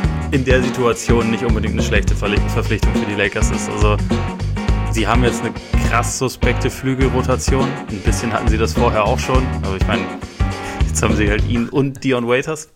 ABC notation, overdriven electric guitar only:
X:1
M:4/4
L:1/16
Q:"Swing 16ths" 1/4=103
K:Ab
V:1 name="Overdriven electric guitar"
[G,D^F] z2 [G,DF] [G,DF] z2 [G,DG] [G,DG]2 z4 z [G,DF] | [C_GB] z2 [CGB] [CGB] z2 [CGB] [CGB]2 z2 [CGB] z2 [CGB] | [C_GB] z2 [CGB] [CGB] z2 [CGc] [CGc]2 z2 [CGB]2 z2 | [G,D^F] z2 [G,DF] [G,DF] z2 [G,DF] [G,DF]2 z2 [G,DF] z2 [G,DF] |
[G,D^F] z2 [G,DF] [G,DF] z2 [G,DG] [G,DG]2 z4 z [G,DF] |]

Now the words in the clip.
in der Situation nicht unbedingt eine schlechte Verpflichtung für die Lakers ist. Also sie haben jetzt eine krass suspekte Flügelrotation. Ein bisschen hatten sie das vorher auch schon. Aber ich meine, jetzt haben sie halt ihn und Dion Waiters.